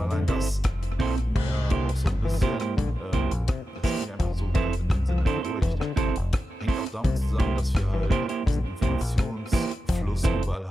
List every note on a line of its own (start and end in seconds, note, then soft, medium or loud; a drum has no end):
0.00 0.27 F2 loud
0.10 0.24 D3 medium
0.10 closed hi-hat soft
0.28 0.65 G1 medium
0.28 0.42 C3 medium
0.28 0.47 C4 medium
0.28 0.47 E4 medium
0.28 0.47 A4 medium
0.28 0.48 C5 medium
0.28 kick medium
0.28 closed hi-hat medium
0.47 closed hi-hat medium
0.64 0.98 F1 loud
0.64 kick loud
0.64 cross-stick loud
0.64 closed hi-hat medium
0.83 closed hi-hat soft
0.99 1.34 A#1 loud
0.99 1.18 C4 medium
0.99 1.18 E4 medium
0.99 1.17 A4 medium
0.99 1.16 C5 loud
0.99 kick loud
0.99 open hi-hat medium
1.17 muted clean electric guitar stroke soft
1.17 closed hi-hat medium
1.36 2.03 C2 loud
1.36 1.48 C3 medium
1.36 kick loud
1.36 crash loud
1.70 1.84 D3 medium
1.70 1.89 A#3 medium
1.70 1.89 E4 medium
1.70 1.89 G4 medium
1.70 1.89 C5 medium
1.70 kick medium
1.70 closed hi-hat medium
1.89 closed hi-hat medium
2.06 2.40 G1 loud
2.06 kick loud
2.06 cross-stick loud
2.06 closed hi-hat medium
2.25 2.37 E3 medium
2.41 2.55 C3 medium
2.41 2.60 A#3 medium
2.41 2.59 E4 medium
2.41 2.59 G4 medium
2.41 2.58 C5 loud
2.41 kick loud
2.41 closed hi-hat medium
2.59 2.74 A#3 soft
2.59 2.74 E4 medium
2.59 2.74 G4 medium
2.59 2.73 C5 medium
2.59 cross-stick medium
2.59 closed hi-hat medium
2.77 2.95 A#1 loud
2.77 2.90 D3 medium
2.77 kick loud
2.77 closed hi-hat medium
3.13 3.31 C2 loud
3.13 3.26 C3 medium
3.13 3.31 A#3 medium
3.13 3.31 E4 medium
3.13 3.31 G4 medium
3.13 3.32 C5 medium
3.13 kick medium
3.13 closed hi-hat medium
3.31 3.48 A#1 loud
3.31 closed hi-hat medium
3.48 3.61 C3 medium
3.48 kick loud
3.48 cross-stick loud
3.48 closed hi-hat loud
3.83 3.97 E3 medium
3.83 4.02 A#3 loud
3.83 4.02 E4 loud
3.83 4.03 G4 medium
3.83 4.03 C5 medium
3.83 kick loud
3.83 open hi-hat loud
4.02 closed hi-hat medium
4.19 4.87 F1 loud
4.19 4.32 F3 medium
4.19 kick loud
4.19 closed hi-hat medium
4.54 4.68 E3 medium
4.54 4.73 C4 medium
4.54 4.73 E4 loud
4.54 4.74 A4 loud
4.54 4.74 C5 medium
4.54 kick loud
4.54 closed hi-hat medium
4.73 closed hi-hat medium
4.90 5.24 C2 medium
4.90 kick loud
4.90 cross-stick loud
4.90 closed hi-hat medium
5.09 5.21 F3 medium
5.25 5.39 D3 medium
5.25 5.44 C4 medium
5.25 5.43 E4 medium
5.25 5.43 A4 loud
5.25 5.42 C5 medium
5.25 kick loud
5.25 closed hi-hat medium
5.43 5.58 C4 medium
5.43 5.58 E4 medium
5.43 5.58 A4 medium
5.43 5.57 C5 medium
5.43 closed hi-hat medium
5.62 5.79 F1 medium
5.62 5.74 E3 medium
5.62 kick loud
5.62 closed hi-hat medium
5.80 5.92 D3 medium
5.80 cross-stick medium
5.96 6.15 G1 medium
5.96 6.10 C3 medium
5.96 6.15 C4 medium
5.96 6.15 E4 medium
5.96 6.15 A4 medium
5.96 6.15 C5 medium
5.96 kick medium
5.96 closed hi-hat medium
6.16 6.32 F1 medium
6.16 closed hi-hat medium
6.33 kick loud
6.33 cross-stick loud
6.33 closed hi-hat loud
6.67 6.86 C4 medium
6.67 6.86 E4 medium
6.67 6.86 A4 medium
6.67 6.85 C5 medium
6.67 kick loud
6.67 open hi-hat loud
6.86 muted clean electric guitar stroke soft
6.86 closed hi-hat medium
7.04 7.72 C2 loud
7.04 7.16 C3 medium
7.04 kick loud
7.04 closed hi-hat medium
7.38 7.52 D3 medium
7.38 7.57 A#3 medium
7.38 7.57 E4 medium
7.38 7.58 G4 loud
7.38 7.58 C5 medium
7.38 kick loud
7.38 closed hi-hat medium
7.58 closed hi-hat medium
7.75 8.08 G1 loud
7.75 kick loud
7.75 cross-stick loud
7.75 closed hi-hat medium
7.94 8.06 E3 medium
8.10 8.23 C3 loud
8.10 8.28 A#3 medium
8.10 8.29 E4 loud
8.10 8.28 G4 medium
8.10 8.27 C5 loud
8.10 kick loud
8.10 closed hi-hat medium
8.28 8.43 A#3 medium
8.28 8.43 E4 medium
8.28 8.43 G4 medium
8.28 8.42 C5 medium
8.28 closed hi-hat medium
8.46 8.64 A#1 loud
8.46 8.59 D3 medium
8.46 kick loud
8.46 closed hi-hat medium
8.81 8.99 C2 medium
8.81 8.95 C3 medium
8.81 9.00 A#3 medium
8.81 9.00 E4 medium
8.81 9.00 G4 medium
8.81 9.00 C5 medium
8.81 kick loud
8.81 closed hi-hat medium
9.01 9.17 A#1 loud
9.01 closed hi-hat medium
9.18 9.30 C3 medium
9.18 kick loud
9.18 cross-stick loud
9.18 closed hi-hat loud
9.52 9.65 E3 medium
9.52 9.70 A#3 medium
9.52 9.71 E4 medium
9.52 9.71 G4 medium
9.52 9.71 C5 medium
9.52 kick loud
9.52 open hi-hat loud
9.71 closed hi-hat medium
9.89 10.55 F1 loud
9.89 10.01 F3 medium
9.89 kick loud
9.89 closed hi-hat medium
10.23 10.37 E3 medium
10.23 10.42 C4 medium
10.23 10.42 E4 medium
10.23 10.42 A4 medium
10.23 10.42 C5 medium
10.23 kick loud
10.23 closed hi-hat medium
10.43 closed hi-hat medium